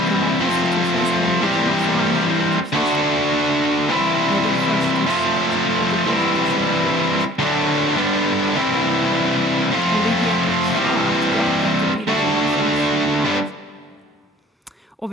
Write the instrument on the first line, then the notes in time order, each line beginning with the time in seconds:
distorted electric guitar
Already playing: C3 E3 G3 C4 E4
0.40 F3 A3 C4 F4
1.42 E3 G3 C4 G4
2.72 D3 A3 D4 F#4
3.88 C3 E3 G3 C4 E4
5.06 F3 A3 C4 F4
6.06 E3 G3 C4 E4
7.39 D3 F#3 A3 D4
7.96 G2 D3 G3 B3 D4
8.55 C3 E3 G3 C4 E4
9.71 F3 A3 C4 F4
10.75 E3 G3 C4 G4
12.07 D3 A3 D4 F#4
13.24 G2 D3 G3 B3 D4